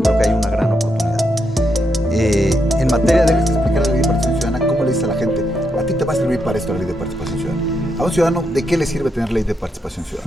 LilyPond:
<<
  \new Staff \with { instrumentName = "Grand piano" } { \time 4/4 \key a \minor \tempo 4 = 158 e''8 f''8. e''8 d''8. f''8 e''8 r8 | d''8 c''8. d''8 c''8. d''8 e''8 d''8 | e''8 f''8. e''8 d''8. f''8 e''8 r8 | d''8 c''8. d''8 c''8. d''8 c''4 |
cis''2. r4 | r1 | }
  \new Staff \with { instrumentName = "Felt piano" } { \time 4/4 \key a \minor <a a' c'' e''>1~ | <a a' c'' e''>1 | <a a' c'' e''>1~ | <a a' c'' e''>1 |
r1 | r1 | }
  \new Staff \with { instrumentName = "Ambient pad" } { \clef bass \time 4/4 \key a \minor <c e a e'>1~ | <c e a e'>1~ | <c e a e'>1~ | <c e a e'>1 |
<cis e a e'>1~ | <cis e a e'>1 | }
  \new Staff \with { instrumentName = "808-style bass" } { \clef bass \time 4/4 \key a \minor a,,4. a,2~ a,8 | a,,4~ a,,16 e,8~ e,32 a,,8~ a,,32 gis,,4. | a,,4. a,,2~ a,,8 | r1 |
r1 | r1 | }
  \new DrumStaff \with { instrumentName = "Drums" } \drummode { \time 4/4 hh8 hh8 hh4 hh8 hh8 hh8 hh8 | hh8 hh8 hh4 hh8 hh8 hh8 hh8 | hh8 hh8 hh4 hh8 hh8 hh8 hh8 | r4 r4 r4 r4 |
r4 r4 r4 r4 | r4 r4 r4 r4 | }
>>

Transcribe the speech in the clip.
creo que hay una gran oportunidad. Eh, en materia de... Tienes que explicar la ley de participación ciudadana, ¿cómo le dices a la gente? ¿A ti te va a servir para esto la ley de participación ciudadana? A un ciudadano, ¿de qué le sirve tener ley de participación ciudadana?